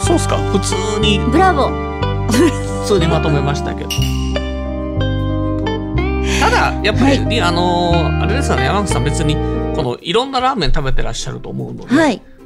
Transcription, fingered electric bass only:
X:1
M:6/8
L:1/8
Q:3/8=61
K:Cdor
V:1 name="Fingered electric bass" clef=bass
G,,,3 D,,3 | G,,,3 D,,3 | C,,3 G,,,3 | C,,3 G,,,3 |
E,,3 B,,,3 |]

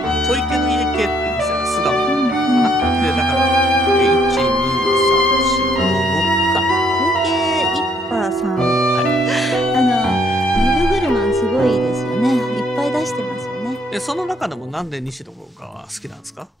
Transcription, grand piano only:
X:1
M:6/8
L:1/8
Q:3/8=41
K:Bm
V:1 name="Grand piano"
D,, D F d F D | E,, =C G =c G C | F,, E F e F E | B,, D [FB] F,, E [G^A] |
[B,,DFB]6 |]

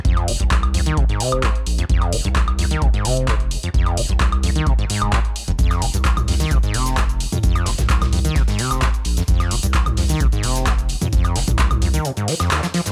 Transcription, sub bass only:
X:1
M:4/4
L:1/16
Q:1/4=130
K:Fm
V:1 name="Sub bass" clef=bass
F,,, z F,,, C,,4 z4 F,,, z2 B,,, z | F,,, z F,,, C,,4 z C,, z F,,,4 z2 | F,,, z F,,, C,,4 z4 F,,, z3 F,,, | F,,, z F,,, C,,4 z C,, z F,,,4 z2 |
F,,, z F,,, C,,4 z4 F,,, z2 B,,, z | F,,, z F,,, C,,4 z C,, z F,,,4 z2 | F,,, z F,,, C,,4 z8 z |]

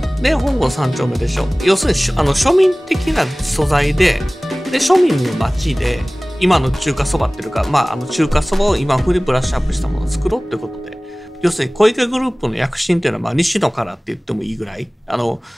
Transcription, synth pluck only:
X:1
M:4/4
L:1/16
Q:"Swing 16ths" 1/4=134
K:G#m
V:1 name="Synth pluck"
d2 z d2 z2 d2 z6 z | =d2 z d2 z2 d2 z6 z | =d2 z d2 z2 d2 z6 z | d2 z d2 z2 d2 z6 z |
z16 | d z3 d12- | d16 |]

